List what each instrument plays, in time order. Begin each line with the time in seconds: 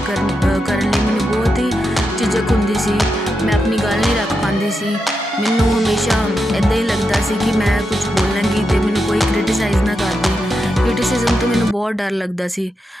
Already playing: electric grand piano F#3 B3 C#4 B4, analog synth pad B4 C#5 F#5 C#6, riser
0.03 closed hi-hat, high tom
0.16 picked electric bass F#1, electric grand piano F#3 B3 C#4 B4, soft synth lead C#4, synth arpeggio sound C#4, closed hi-hat
0.29 picked electric bass C#2, synth arpeggio sound F#3, closed hi-hat, high tom
0.42 picked electric bass F#1, electric grand piano F#3 B3 C#4 B4, synth arpeggio sound F#3, soft synth lead C#4, kick, closed hi-hat
0.55 closed hi-hat
0.67 picked electric bass F#1, electric grand piano F#3 B3 C#4 B4, soft synth lead B3, synth arpeggio sound B3, closed hi-hat
0.81 picked electric bass F#1, synth arpeggio sound C#5, closed hi-hat
0.94 picked electric bass C#2, synth arpeggio sound C#4, kick, clap, closed hi-hat
1.07 electric grand piano F#3 B3 C#4 B4, closed hi-hat
1.20 picked electric bass C#2, synth arpeggio sound C#4, closed hi-hat
1.32 picked electric bass C#2, synth arpeggio sound F#3, closed hi-hat
1.45 picked electric bass F#1, synth arpeggio sound F#3, electric grand piano F#3 A3 C#4 G#4, analog synth pad A3 G#5, soft synth lead F#4, kick, closed hi-hat
1.59 closed hi-hat, high tom
1.71 picked electric bass F#1, synth arpeggio sound G#3, soft synth lead E4, closed hi-hat
1.84 picked electric bass F#1, electric grand piano F#3 A3 C#4 G#4, synth arpeggio sound G#4, closed hi-hat
1.97 picked electric bass E1, synth arpeggio sound A3, kick, clap, closed hi-hat
2.10 soft synth lead F#4, closed hi-hat, high tom
2.23 picked electric bass C#2, electric grand piano F#3 A3 C#4 G#4, synth arpeggio sound A3, closed hi-hat
2.36 picked electric bass C#2, synth arpeggio sound F#3, closed hi-hat, high tom
2.49 picked electric bass F#1, synth arpeggio sound F#3, electric grand piano F#3 A3 C#4 G#4, soft synth lead F#4, kick, closed hi-hat
2.62 closed hi-hat
2.75 picked electric bass F#1, electric grand piano F#3 A3 C#4 G#4, synth arpeggio sound G#3, soft synth lead F#4, closed hi-hat
2.88 picked electric bass F#1, synth arpeggio sound G#4, closed hi-hat
3.00 picked electric bass F#1, synth arpeggio sound A3, soft synth lead F#4, kick, clap, closed hi-hat
3.14 electric grand piano F#3 A3 C#4 G#4, closed hi-hat
3.26 picked electric bass F#1, synth arpeggio sound A3, closed hi-hat, high tom
3.39 picked electric bass F#1, synth arpeggio sound F#3, soft synth lead E4, closed hi-hat
3.52 picked electric bass F#1, synth arpeggio sound E3, electric grand piano E3 G#3 C#4 G#4, analog synth pad G#4 C#5 E5, kick, closed hi-hat
3.65 closed hi-hat, high tom
3.78 picked electric bass F#1, synth arpeggio sound G#3, soft synth lead E4, closed hi-hat
3.91 picked electric bass F#1, electric grand piano E3 G#3 C#4 G#4, synth arpeggio sound C#5, closed hi-hat
4.04 picked electric bass F#1, synth arpeggio sound C#4, kick, clap, closed hi-hat
4.17 closed hi-hat, high tom
4.30 picked electric bass F#1, electric grand piano E3 G#3 C#4 G#4, synth arpeggio sound C#4, soft synth lead D4, closed hi-hat
4.43 picked electric bass C#2, synth arpeggio sound E3, closed hi-hat, high tom
4.56 synth arpeggio sound E3
4.82 synth arpeggio sound G#3
4.94 synth arpeggio sound C#5
5.07 synth arpeggio sound C#4, clap
5.33 synth arpeggio sound C#4
5.46 synth arpeggio sound E3, clap
5.59 picked electric bass F#1, synth arpeggio sound F#3, electric grand piano F#3 A3 C#4 A4, analog synth pad A3 C#5 F#5 C#6, soft synth lead A4, kick, closed hi-hat, crash
5.72 synth arpeggio sound C#4, closed hi-hat, high tom
5.85 picked electric bass F#1, synth arpeggio sound F#4, soft synth lead G#4, open hi-hat
5.98 picked electric bass F#1, electric grand piano F#3 A3 C#4 A4, clap, closed hi-hat
6.11 picked electric bass E1, synth arpeggio sound F#3, kick, clap, closed hi-hat
6.24 synth arpeggio sound C#4, soft synth lead A4, closed hi-hat, high tom
6.36 picked electric bass C#2, electric grand piano F#3 A3 C#4 A4, synth arpeggio sound A3, open hi-hat
6.49 picked electric bass C#2, closed hi-hat, high tom
6.62 picked electric bass F#1, electric grand piano F#3 A3 C#4 A4, synth arpeggio sound F#3, soft synth lead A4, kick, closed hi-hat
6.76 synth arpeggio sound C#4, closed hi-hat
6.88 picked electric bass F#1, electric grand piano F#3 A3 C#4 A4, synth arpeggio sound F#4, soft synth lead A4, open hi-hat
7.01 picked electric bass F#1, closed hi-hat
7.14 picked electric bass F#1, synth arpeggio sound F#3, soft synth lead A4, kick, clap, closed hi-hat
7.27 electric grand piano F#3 A3 C#4 A4, synth arpeggio sound C#4, closed hi-hat
7.40 picked electric bass F#1, synth arpeggio sound A3, open hi-hat, high tom
7.53 picked electric bass F#1, soft synth lead G#4, closed hi-hat
7.66 picked electric bass F#1, electric grand piano F#3 A3 C#4 A4, synth arpeggio sound F#3, kick, closed hi-hat
7.79 synth arpeggio sound C#4, open hi-hat
7.92 picked electric bass F#1, synth arpeggio sound F#4, soft synth lead G#4, open hi-hat
8.05 picked electric bass F#1, electric grand piano F#3 A3 C#4 A4, closed hi-hat
8.18 picked electric bass F#1, synth arpeggio sound F#3, kick, clap, closed hi-hat
8.31 synth arpeggio sound C#4, closed hi-hat, high tom
8.43 picked electric bass F#1, electric grand piano F#3 A3 C#4 A4, synth arpeggio sound A3, soft synth lead F#4, open hi-hat
8.57 picked electric bass C#2, closed hi-hat, high tom
8.69 picked electric bass F#1, electric grand piano F#3 A3 C#4 A4, synth arpeggio sound F#3, soft synth lead F#4, kick, clap, closed hi-hat
8.82 synth arpeggio sound C#4, closed hi-hat
8.95 picked electric bass F#1, electric grand piano F#3 A3 C#4 A4, soft synth lead E4, synth arpeggio sound F#4, open hi-hat
9.08 picked electric bass F#1, closed hi-hat
9.21 picked electric bass C#2, synth arpeggio sound F#3, kick, clap, closed hi-hat
9.34 electric grand piano F#3 A3 C#4 A4, synth arpeggio sound C#4, closed hi-hat
9.47 picked electric bass C#2, synth arpeggio sound A3, open hi-hat
9.60 picked electric bass C#2, closed hi-hat
9.73 picked electric bass B1, electric grand piano B2 F#3 B3 D4 B4, synth arpeggio sound F#3, soft synth lead F#4, analog synth pad B4 D5 D6, kick, closed hi-hat
9.86 synth arpeggio sound D4, closed hi-hat, high tom
9.99 picked electric bass B1, soft synth lead E4, synth arpeggio sound F#4, open hi-hat
10.12 picked electric bass B1, electric grand piano B2 F#3 B3 D4 B4, clap, closed hi-hat
10.25 picked electric bass A1, synth arpeggio sound F#3, kick, clap, closed hi-hat
10.38 synth arpeggio sound D4, soft synth lead F#4, closed hi-hat, high tom
10.50 picked electric bass F#1, electric grand piano B2 F#3 B3 D4 B4, synth arpeggio sound B3, open hi-hat
10.63 picked electric bass F#1, closed hi-hat, high tom
10.76 picked electric bass B1, electric grand piano B2 F#3 B3 D4 B4, synth arpeggio sound F#3, soft synth lead F#4, kick, closed hi-hat
10.89 synth arpeggio sound D4, closed hi-hat
11.02 picked electric bass B1, electric grand piano B2 F#3 B3 D4 B4, soft synth lead F#4, synth arpeggio sound F#4, open hi-hat
11.15 picked electric bass B1, closed hi-hat
11.28 picked electric bass B1, synth arpeggio sound F#3, soft synth lead F#4, kick, clap, closed hi-hat
11.41 electric grand piano B2 F#3 B3 D4 B4, synth arpeggio sound D4, closed hi-hat
11.54 picked electric bass B1, synth arpeggio sound B3, open hi-hat, high tom
11.67 picked electric bass B1, soft synth lead E4, closed hi-hat